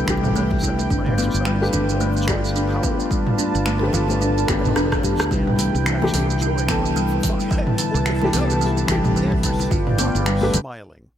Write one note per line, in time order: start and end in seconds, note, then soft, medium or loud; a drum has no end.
0.00 0.86 E4 medium
0.00 0.87 B4 medium
0.00 3.06 G5 medium
0.06 0.86 C2 medium
0.06 0.88 E3 medium
0.06 0.89 A3 medium
0.06 0.34 D4 medium
0.06 0.89 D4 medium
0.06 finger snap medium
0.06 kick medium
0.06 high conga soft
0.06 shaker medium
0.10 0.90 G4 loud
0.24 kick medium
0.24 mid tom medium
0.24 shaker soft
0.36 0.51 A3 loud
0.36 shaker soft
0.51 kick medium
0.51 high conga medium
0.63 0.78 E4 medium
0.63 kick medium
0.63 shaker medium
0.79 high bongo medium
0.79 shaker soft
0.90 1.28 G1 medium
0.90 1.06 D4 medium
0.90 5.27 F4 medium
0.90 5.27 B4 medium
0.90 5.27 D5 medium
0.90 kick loud
0.90 shaker soft
1.06 mid tom medium
1.17 1.44 B3 loud
1.17 high conga medium
1.17 shaker medium
1.34 1.69 G1 loud
1.34 shaker soft
1.45 1.55 G3 medium
1.45 finger snap medium
1.45 shaker soft
1.61 1.82 A3 medium
1.61 1.82 D4 medium
1.61 1.83 G4 medium
1.61 1.83 B4 loud
1.73 2.79 G1 medium
1.73 1.99 D4 medium
1.73 high bongo medium
1.73 low conga medium
1.73 shaker medium
1.89 high bongo soft
1.89 shaker soft
2.00 2.16 A3 medium
2.00 shaker soft
2.17 shaker soft
2.26 3.77 A3 medium
2.26 3.78 D4 medium
2.26 2.43 F4 medium
2.26 3.78 G4 medium
2.26 finger snap medium
2.26 kick loud
2.26 shaker medium
2.30 3.79 D5 medium
2.44 shaker soft
2.56 2.71 D4 medium
2.56 shaker soft
2.83 3.10 B3 loud
2.83 kick medium
2.83 low conga medium
2.83 shaker medium
2.99 high conga soft
2.99 shaker soft
3.10 3.20 G3 medium
3.10 5.28 A5 medium
3.10 kick loud
3.10 shaker soft
3.27 mid tom medium
3.38 3.65 D4 medium
3.38 high conga medium
3.38 shaker medium
3.55 3.89 G1 loud
3.55 shaker soft
3.66 3.81 A3 loud
3.66 finger snap medium
3.66 shaker soft
3.80 4.44 A3 medium
3.80 4.45 D4 medium
3.80 4.46 G4 medium
3.80 high bongo soft
3.84 4.46 B4 medium
3.93 4.44 G1 medium
3.93 4.09 F4 medium
3.93 high bongo medium
3.93 low conga medium
3.93 shaker medium
4.09 high bongo soft
4.09 high conga medium
4.09 shaker soft
4.21 4.36 D4 medium
4.21 high conga soft
4.21 shaker soft
4.38 high bongo medium
4.38 shaker soft
4.47 4.76 G1 medium
4.47 5.29 A3 medium
4.47 4.64 B3 medium
4.47 5.29 D4 medium
4.47 5.30 G4 medium
4.47 5.31 B4 loud
4.47 finger snap medium
4.47 kick loud
4.47 high conga medium
4.47 shaker medium
4.64 kick medium
4.64 mid tom medium
4.64 shaker soft
4.76 4.98 F1 medium
4.76 4.90 D4 loud
4.76 cross-stick medium
4.76 shaker soft
4.92 kick medium
4.92 cross-stick medium
4.92 high conga medium
4.92 low conga medium
4.92 shaker soft
5.03 5.20 G2 medium
5.03 5.19 G4 medium
5.03 kick medium
5.03 shaker medium
5.19 5.28 D2 medium
5.19 cross-stick medium
5.19 high bongo medium
5.19 shaker soft
5.31 5.68 C2 loud
5.31 5.46 G3 medium
5.31 9.68 E4 medium
5.31 10.62 B4 medium
5.31 7.49 G5 medium
5.31 kick loud
5.31 shaker soft
5.47 mid tom medium
5.58 5.74 E3 medium
5.58 open hi-hat loud
5.58 high conga medium
5.58 shaker medium
5.74 6.09 C2 loud
5.74 shaker soft
5.86 6.12 E3 medium
5.86 finger snap medium
5.86 shaker soft
6.02 6.23 E3 loud
6.02 6.23 A3 medium
6.02 6.24 D4 medium
6.02 6.24 G4 loud
6.02 high conga medium
6.13 7.19 C2 medium
6.13 6.23 D3 medium
6.13 open hi-hat medium
6.13 high bongo medium
6.13 low conga medium
6.13 shaker medium
6.29 high bongo soft
6.29 shaker soft
6.41 6.50 E4 medium
6.41 shaker soft
6.58 shaker soft
6.67 8.17 E3 medium
6.67 8.18 A3 medium
6.67 6.84 B3 loud
6.67 8.19 D4 medium
6.67 finger snap medium
6.67 kick loud
6.67 open hi-hat loud
6.67 shaker medium
6.71 8.19 A4 medium
6.86 shaker soft
6.96 7.11 G3 medium
6.96 shaker soft
7.23 7.39 E3 medium
7.23 kick loud
7.23 open hi-hat loud
7.23 low conga loud
7.23 shaker medium
7.40 high conga medium
7.40 shaker soft
7.51 7.77 E3 medium
7.51 9.69 A5 medium
7.51 kick loud
7.51 shaker soft
7.67 mid tom medium
7.78 7.88 D3 medium
7.78 open hi-hat medium
7.78 shaker medium
7.94 8.29 C2 loud
7.94 shaker soft
8.06 8.15 E4 medium
8.06 finger snap medium
8.06 shaker soft
8.20 8.85 E3 medium
8.20 8.86 A3 medium
8.20 8.86 D4 medium
8.20 high bongo soft
8.20 high conga medium
8.24 8.87 G4 medium
8.33 8.84 C2 medium
8.33 8.49 B3 loud
8.33 open hi-hat medium
8.33 high bongo medium
8.33 low conga medium
8.33 shaker medium
8.50 shaker soft
8.61 8.76 G3 medium
8.61 shaker soft
8.77 high bongo soft
8.77 shaker soft
8.87 9.67 C2 loud
8.87 9.69 E3 loud
8.87 9.04 E3 medium
8.87 9.70 A3 medium
8.87 9.70 D4 medium
8.87 finger snap medium
8.87 kick loud
8.87 open hi-hat medium
8.87 shaker medium
8.91 9.71 G4 loud
9.04 kick medium
9.04 mid tom medium
9.04 high conga medium
9.04 shaker soft
9.16 9.42 E3 medium
9.16 shaker soft
9.32 kick loud
9.43 9.53 D3 medium
9.43 kick medium
9.43 open hi-hat medium
9.43 shaker medium
9.60 high bongo medium
9.60 shaker soft
9.71 10.08 G1 medium
9.71 10.62 F4 medium
9.71 9.80 F4 medium
9.71 10.62 D5 medium
9.71 10.62 G5 medium
9.71 kick loud
9.71 shaker soft
9.87 mid tom medium
9.98 10.14 B3 loud
9.98 open hi-hat medium
9.98 high conga medium
9.98 shaker medium
10.15 10.49 G1 loud
10.15 shaker soft
10.26 10.41 G3 medium
10.26 finger snap medium
10.26 shaker soft
10.41 10.62 A3 loud
10.41 10.62 D4 medium
10.41 10.62 G4 medium
10.41 10.62 B4 loud
10.41 high conga medium
10.53 10.62 G1 medium
10.53 10.62 F3 medium
10.53 open hi-hat medium
10.53 high bongo medium
10.53 low conga loud
10.53 shaker medium